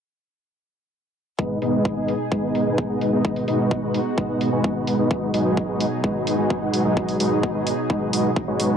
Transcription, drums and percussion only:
1.39 kick
1.62 open hi-hat
1.85 kick
2.08 open hi-hat
2.32 kick
2.55 open hi-hat
2.78 kick
3.01 open hi-hat
3.25 kick
3.36 open hi-hat
3.48 open hi-hat
3.71 kick
3.94 open hi-hat
4.18 kick
4.41 open hi-hat
4.64 kick
4.87 open hi-hat
5.11 kick
5.34 open hi-hat
5.57 kick
5.80 open hi-hat
6.04 kick
6.27 open hi-hat
6.50 kick
6.74 open hi-hat
6.97 kick
7.08 open hi-hat
7.20 open hi-hat
7.43 kick
7.67 open hi-hat
7.90 kick
8.13 open hi-hat
8.36 kick
8.60 open hi-hat

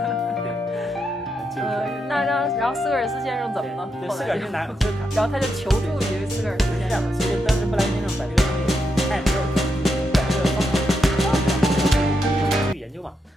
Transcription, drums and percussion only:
4.81 kick, snare, closed hi-hat
5.11 closed hi-hat
5.42 snare, closed hi-hat
5.71 kick, closed hi-hat
6.01 snare, closed hi-hat
6.30 closed hi-hat
6.60 kick, snare, closed hi-hat
6.90 closed hi-hat
7.20 snare, closed hi-hat
7.49 kick, closed hi-hat
7.79 snare, closed hi-hat
8.08 closed hi-hat
8.38 kick, snare, clap, closed hi-hat
8.68 snare, closed hi-hat
8.97 snare, closed hi-hat
9.13 clap
9.26 kick, snare, clap, closed hi-hat
9.56 snare, closed hi-hat
9.85 snare, clap, closed hi-hat
10.14 kick, snare, clap
10.30 snare
10.45 snare
10.60 snare
10.74 snare
10.89 snare
11.04 kick, snare, clap
11.19 snare
11.33 snare
11.48 snare, clap
11.63 snare, clap
11.70 snare
11.78 snare
11.85 snare
11.91 kick, clap, ride
12.22 ride
12.39 clap
12.51 clap, ride

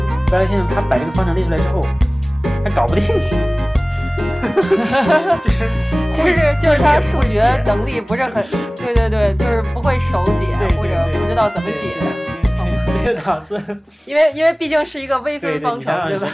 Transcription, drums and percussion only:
0.10 closed hi-hat, high conga
0.28 kick, cross-stick, closed hi-hat
0.70 closed hi-hat, high conga
0.96 closed hi-hat, high conga
1.14 cross-stick, closed hi-hat, low conga
1.40 high conga
1.58 closed hi-hat, low conga
1.82 closed hi-hat
2.01 kick, cross-stick, closed hi-hat, high conga
2.44 closed hi-hat, high conga, low conga
2.71 closed hi-hat
2.88 closed hi-hat, low conga
3.32 closed hi-hat, low conga
3.58 closed hi-hat
3.75 kick, cross-stick, closed hi-hat
4.18 closed hi-hat
4.45 closed hi-hat
4.61 cross-stick, closed hi-hat, low conga
4.88 high conga
5.05 closed hi-hat, low conga
5.30 closed hi-hat
5.48 kick, cross-stick, closed hi-hat
5.91 closed hi-hat, low conga
6.18 closed hi-hat
6.35 closed hi-hat, low conga
6.78 closed hi-hat, low conga
7.05 closed hi-hat
7.22 kick, cross-stick, closed hi-hat
7.66 closed hi-hat
7.92 closed hi-hat
8.08 closed hi-hat, low conga
8.35 high conga
8.53 closed hi-hat, low conga
8.77 closed hi-hat
8.96 kick, cross-stick, closed hi-hat
9.39 closed hi-hat, low conga
9.66 closed hi-hat
9.83 closed hi-hat, low conga
10.26 closed hi-hat, low conga
10.53 closed hi-hat
10.70 kick, cross-stick, closed hi-hat
11.13 closed hi-hat
11.40 closed hi-hat
11.56 closed hi-hat, low conga
11.82 high conga
12.00 closed hi-hat, low conga
12.26 closed hi-hat
12.44 kick, cross-stick, closed hi-hat
12.87 closed hi-hat, low conga

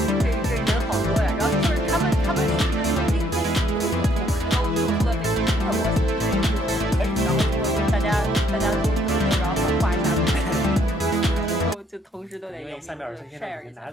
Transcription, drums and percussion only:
0.08 closed hi-hat
0.20 kick, closed hi-hat
0.32 closed hi-hat
0.44 kick, open hi-hat
0.56 closed hi-hat
0.68 kick, clap, closed hi-hat
0.80 closed hi-hat
0.92 open hi-hat
1.04 closed hi-hat
1.16 kick, closed hi-hat
1.28 closed hi-hat
1.40 open hi-hat
1.52 closed hi-hat
1.64 kick, clap, closed hi-hat
1.76 closed hi-hat
1.88 open hi-hat
2.00 closed hi-hat
2.12 kick, closed hi-hat
2.24 closed hi-hat
2.36 open hi-hat
2.48 closed hi-hat
2.60 kick, clap, closed hi-hat
2.72 closed hi-hat
2.84 open hi-hat
2.96 closed hi-hat
3.08 kick, closed hi-hat
3.20 closed hi-hat
3.32 open hi-hat
3.44 open hi-hat
3.56 kick, clap, closed hi-hat
3.68 closed hi-hat
3.80 open hi-hat
3.92 closed hi-hat
4.04 kick, closed hi-hat
4.16 closed hi-hat
4.28 kick, open hi-hat
4.40 closed hi-hat
4.52 kick, clap, closed hi-hat
4.64 closed hi-hat
4.76 open hi-hat
4.88 closed hi-hat
5.00 kick, closed hi-hat
5.12 closed hi-hat
5.24 open hi-hat
5.36 closed hi-hat
5.48 kick, clap, closed hi-hat
5.60 closed hi-hat
5.72 open hi-hat
5.84 closed hi-hat
5.96 kick, closed hi-hat
6.08 closed hi-hat
6.20 open hi-hat
6.32 closed hi-hat
6.44 kick, clap, closed hi-hat
6.56 closed hi-hat
6.68 open hi-hat
6.80 closed hi-hat
6.92 kick, closed hi-hat
7.04 closed hi-hat
7.16 open hi-hat
7.28 open hi-hat
7.40 kick, clap, closed hi-hat
7.52 closed hi-hat
7.64 open hi-hat
7.76 closed hi-hat
7.88 kick, closed hi-hat
8.00 closed hi-hat
8.12 kick, open hi-hat
8.24 closed hi-hat
8.36 kick, clap, closed hi-hat
8.48 closed hi-hat
8.60 open hi-hat
8.72 closed hi-hat
8.84 kick, closed hi-hat
8.96 closed hi-hat
9.08 open hi-hat
9.20 closed hi-hat
9.32 kick, clap, closed hi-hat
9.44 closed hi-hat
9.56 open hi-hat
9.68 closed hi-hat
9.80 kick, closed hi-hat
9.92 closed hi-hat
10.04 open hi-hat
10.16 closed hi-hat
10.28 kick, clap, closed hi-hat
10.40 closed hi-hat
10.52 open hi-hat
10.64 closed hi-hat
10.76 kick, closed hi-hat
10.88 closed hi-hat
11.00 open hi-hat
11.12 open hi-hat
11.24 kick, clap, closed hi-hat
11.36 closed hi-hat
11.48 open hi-hat
11.60 closed hi-hat

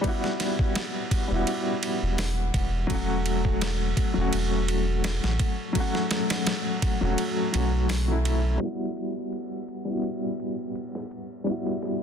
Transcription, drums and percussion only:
0.04 kick, ride
0.24 snare
0.40 snare, ride
0.59 kick
0.75 snare, ride
1.11 kick, ride
1.47 ride
1.83 ride
2.18 snare, open hi-hat
2.54 kick, ride
2.90 kick, ride
3.26 ride
3.45 kick
3.61 snare, ride
3.97 kick, ride
4.33 ride
4.68 ride
5.04 snare, ride
5.24 snare
5.39 kick, ride
5.75 kick, ride
5.95 snare
6.11 snare, ride
6.30 snare, ride
6.47 snare, ride
6.82 kick, ride
7.18 ride
7.54 ride
7.89 snare, open hi-hat
8.25 ride
8.61 ride
8.97 ride
9.33 ride
9.68 ride
10.04 ride
10.40 ride
10.75 ride
10.95 snare
11.11 ride
11.47 ride
11.66 snare
11.82 snare, ride

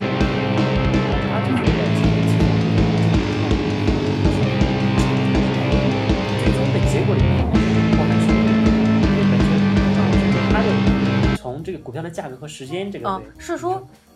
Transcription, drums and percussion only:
0.21 kick, snare, crash
0.58 snare, crash
0.76 kick
0.85 kick
0.94 kick, snare, crash
1.12 kick
1.67 kick, snare, ride
1.86 ride
2.04 kick, snare, ride
2.23 ride
2.40 kick, snare, ride
2.61 ride
2.78 kick, snare, ride
2.97 ride
3.14 kick, snare, ride
3.32 ride
3.51 kick, snare, ride
3.70 ride
3.87 kick, snare, ride
4.06 ride
4.25 kick, snare, ride
4.43 ride
4.61 kick, snare, ride
4.80 ride
4.98 kick, snare, ride
5.17 ride
5.35 kick, snare, ride
5.54 ride
5.72 kick, snare, ride
5.91 ride
6.09 kick, snare, ride
6.29 ride
6.46 kick, snare, ride
6.65 ride
6.83 kick, snare
7.19 kick, mid tom
7.39 floor tom
7.55 kick, snare, crash
7.74 ride
7.93 kick, snare, ride
8.12 ride
8.29 kick, snare, ride
8.47 ride
8.66 kick, snare, ride
8.85 ride
9.03 kick, snare, ride
9.23 ride
9.40 kick, snare, ride
9.58 ride
9.77 kick, snare, ride
9.95 ride
10.13 kick, snare, ride
10.32 ride
10.51 kick, snare, ride
10.69 ride
10.87 kick, snare, ride
11.05 ride
11.23 kick, snare, ride

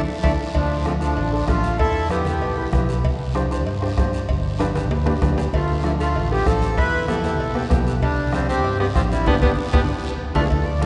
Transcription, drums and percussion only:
0.23 bombo low, high conga, high timbale, long guiro
0.54 bombo low, cowbell, high conga, long guiro
0.85 bombo rim, high conga, short guiro
1.01 short guiro
1.17 cowbell, high conga, long guiro
1.48 bombo low, bombo rim, high conga, low timbale, short guiro
1.63 short guiro
1.78 bombo low, cowbell, high conga, long guiro
2.09 bombo rim, high conga, short guiro
2.25 low conga, short guiro
2.41 cowbell, high conga, long guiro
2.73 bombo low, bombo rim, high conga, low conga, low timbale, short guiro
2.89 short guiro
3.04 bombo low, cowbell, high conga, long guiro
3.35 bombo rim, high conga, short guiro
3.51 short guiro
3.67 cowbell, high conga, long guiro
3.82 bombo rim
3.98 bombo low, bombo rim, high conga, low timbale, short guiro
4.13 short guiro
4.29 bombo low, cowbell, high conga, long guiro
4.60 bombo rim, high conga, high timbale, short guiro
4.75 low conga, high timbale, short guiro
4.91 cowbell, high conga, low timbale, long guiro
5.06 bombo rim, low timbale
5.22 bombo low, bombo rim, high conga, low conga, low timbale, short guiro
5.38 low timbale, short guiro
5.53 bombo low, cowbell, high conga, long guiro
5.84 bombo rim, high conga, short guiro
6.00 short guiro
6.16 cowbell, high conga, long guiro
6.46 bombo low, bombo rim, high conga, short guiro
6.62 short guiro
6.77 bombo low, cowbell, high conga, long guiro
7.08 bombo rim, high conga, short guiro
7.24 low conga, short guiro
7.40 cowbell, high conga, long guiro
7.55 bombo rim
7.70 bombo low, bombo rim, high conga, low conga, low timbale, short guiro
7.87 short guiro
8.02 bombo low, cowbell, high conga, long guiro
8.33 bombo rim, high conga, short guiro
8.49 short guiro
8.64 cowbell, high conga, long guiro
8.80 bombo rim
8.95 bombo low, bombo rim, high conga, short guiro
9.12 short guiro
9.26 bombo low, low conga, high timbale, long guiro
9.42 bombo low, low conga, high timbale, long guiro
9.73 bombo low, low conga, high timbale, long guiro
10.35 bombo low, low conga, high timbale, long guiro
10.50 bombo low, cowbell, long guiro
10.67 high conga
10.82 bombo rim

